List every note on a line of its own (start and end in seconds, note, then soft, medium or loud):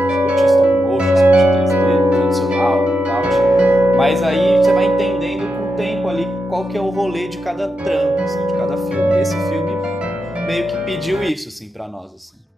0.00 0.98 F#2 medium
0.00 1.32 F#3 soft
0.00 1.02 G#3 medium
0.00 0.27 C#4 medium
0.00 0.62 E4 medium
0.00 2.12 F#4 medium
0.00 1.02 G#4 medium
0.00 0.28 A4 loud
0.00 0.27 C#5 medium
0.09 1.03 B4 medium
0.09 0.40 D5 loud
0.28 3.26 C#4 medium
0.28 2.11 A4 medium
0.28 0.99 C#5 loud
0.63 2.11 E4 medium
0.99 3.26 F#2 medium
0.99 3.22 C#5 loud
0.99 1.15 E5 loud
1.16 3.25 E5 medium
1.16 1.47 G#5 loud
1.33 3.58 F#3 medium
1.33 2.49 D5 loud
1.33 5.23 F#5 loud
1.70 2.49 D4 medium
1.70 3.05 G#4 medium
1.70 2.38 B4 loud
2.12 2.85 E4 medium
2.12 6.03 F#4 medium
2.12 3.24 A4 medium
2.49 4.27 D4 medium
2.49 3.04 B4 medium
2.49 6.42 D5 loud
2.86 3.25 E4 medium
3.05 3.58 G#4 medium
3.05 3.35 B4 loud
3.23 5.38 B1 medium
3.23 4.29 A4 medium
3.23 3.83 C#5 loud
3.59 5.77 F#3 medium
3.59 4.65 G#4 medium
3.59 4.63 B4 loud
3.93 4.63 B3 medium
4.28 5.00 D4 medium
4.28 7.82 A4 medium
4.28 4.91 C#5 loud
4.64 6.14 B3 soft
4.64 5.38 G#4 medium
4.64 8.17 B4 medium
5.01 5.39 D4 medium
5.39 7.82 B1 medium
5.39 6.53 D4 medium
5.39 7.78 G#4 medium
5.78 8.16 F#3 medium
6.15 6.93 B3 soft
6.54 7.35 D4 soft
6.94 9.65 B3 soft
7.37 8.53 D4 soft
7.78 8.94 E2 medium
7.78 8.18 G#4 medium
7.78 8.43 C#5 medium
8.17 8.94 F#3 medium
8.17 8.95 G#4 medium
8.17 9.30 B4 medium
8.53 8.94 G#3 soft
8.53 11.14 D4 soft
8.91 10.04 G2 medium
8.91 10.05 A4 medium
8.91 9.12 C#5 medium
9.11 10.05 C#5 medium
9.11 9.41 E5 medium
9.30 10.34 F3 soft
9.30 10.05 B4 medium
9.30 9.83 D5 medium
9.67 10.05 A3 soft
9.67 10.04 B3 soft
9.84 10.34 D5 medium
9.84 10.13 F5 medium
10.01 11.15 A#1 medium
10.01 11.16 C5 medium
10.01 10.62 E5 medium
10.35 11.29 F3 soft
10.35 10.71 A#4 medium
10.35 11.14 D5 medium
10.73 11.29 G#3 soft
10.73 11.15 C4 medium
10.73 11.15 G4 medium
10.73 11.14 A#4 medium
11.12 11.29 C#2 medium
11.12 11.29 F4 medium
11.12 11.29 G#4 medium